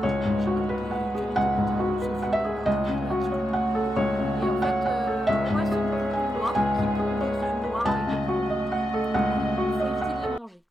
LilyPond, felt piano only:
\new Staff \with { instrumentName = "Felt piano" } { \time 4/4 \key cis \minor \tempo 4 = 93 << { cis''2 fis''4. e''8 | dis''2 cis''4 fis''4 | e''2 gis''2 | a''2 fis''4 r4 | } \\ { \tuplet 3/2 { cis,8 gis,8 fis'8 b'8 fis''8 gis'8 cis,8 gis,8 fis'8 b'8 fis''8 gis'8 } | \tuplet 3/2 { cis,8 cis8 fis'8 cis''8 fis''8 a'8 cis,8 cis8 fis'8 cis''8 fis''8 a'8 } | \tuplet 3/2 { cis,8 gis,8 gis'8 cis''8 gis''8 b'8 cis,8 gis,8 gis'8 cis''8 gis''8 b'8 } | \tuplet 3/2 { cis,8 cis8 fis'8 dis''8 fis''8 a'8 cis,8 cis8 fis'8 dis''8 fis''8 a'8 } | } >> }